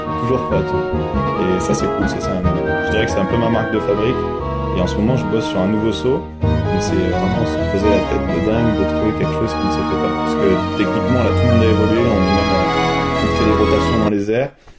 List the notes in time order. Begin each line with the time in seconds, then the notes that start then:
Already playing: D#3 A#3 D#4 F#4 A#5
0.06 D#2 A#3 D#4 F#4 C#5
0.29 D#2 A#3 D#4 F#4
0.50 D#2 F#3 A#3 D#4 F4 F#4 A#4 A#5
0.71 D#2 F#3 A#3 D#4 F#4
0.93 D#2 F3 A#3 D#4 F#4 G#4
1.13 C#2 E3 A#3 E4 G#4 A#4 C#5 G#5
1.26 C#2 A#3 E4 G#4
1.36 C#2 A#3 E4 G#4 D#5
1.48 C#2 A#3 E4 G#4
1.58 C#2 A#3 E4 G#4
1.69 C#2 A#3 E4 G#4
1.79 C#2 C#3 A#3 E4 G#4 E5
2.01 C#2 A#3 E4 G#4 F#5
2.11 C#2 A#3 E4 G#4
2.22 C#2 A#3 E4 G#4 E5
2.43 D#2 D#3 A#3 C#4 D#4 E4 G4 A#4 C#5 D#5 G5
2.55 D#2 A#3 D#4 C#5
2.66 D#2 A#3 D#4 C#5 G5
2.76 D#2 A#3 D#4 C#5
2.86 D#2 A#3 D#4 C#5
2.98 D#2 A#3 D#4 C#5
3.08 D#2 E3 A#3 D#4 A#4 C#5 G#5 C#6
3.29 D#2 A#3 D#4 C#5 A#5
3.40 D#2 A#3 D#4 C#5
3.52 D#2 A#3 D#4 C#5 G5
3.73 E1 E2 E3 G#3 B3 E4 G#4 B4 E5 B5
3.97 D#5
4.09 F#4
4.40 C#2 E3 A#3 E4 A#4 C#5 A#5
4.85 B4
5.07 D#2 D#3 G#3 A#3 D#4 G#4 A#4 A#5
5.74 D#2 D#3 G3 A#3 D#4 G4 A#5
6.42 D#2 G#2 D#3 D#4 B4 D#5
6.65 G#1 G#2 G#3 G#4 G#5
6.88 E1 E2 E3 E4 E5
7.11 F#1 F#2 F#3 F#4 F#5
7.34 D#2 D#3 D#4 D#5
7.57 E1 E2 E3 E4 E5
7.80 D#2 D#3 D#4 G#4 D#5
8.03 C#2 C#3 C#4 C#5
8.27 E1 E2 E3 E4 E5
8.50 D#2 D#3 D#4 B4 D#5
8.75 A#4
8.98 G#4
9.20 D#2 D#3 A#3 D#4 F#4 A#4 D#5 D#6
9.46 G#5
9.92 F#5
10.37 E5
10.60 F#1 F#2 A#4 D#5
10.83 C#5
11.06 E5
11.29 G#4 D#5
11.50 F#4
11.74 A#4
11.96 E1 E2 E3 G#3 C#4 E4 G#4 C#5 C#6
12.20 G#5
12.66 F#5
13.12 E5
13.34 E3 G#3 C#4 E4 G#4 G#5
13.59 C#6
13.80 B5
14.03 E3 G#3 C#4 E4 G#4 A#5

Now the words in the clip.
toujours pas, tu vois. Et ça, c'est cool. Ça, c'est je dirais que c'est un peu ma marque de fabrique. Et en ce moment, je bosse sur un nouveau saut, mais c'est vraiment se creuser la tête de dingue de trouver quelque chose qui ne se fait pas. Parce que techniquement, là, tout le monde a évolué. On est même à, contrer les rotations dans les airs.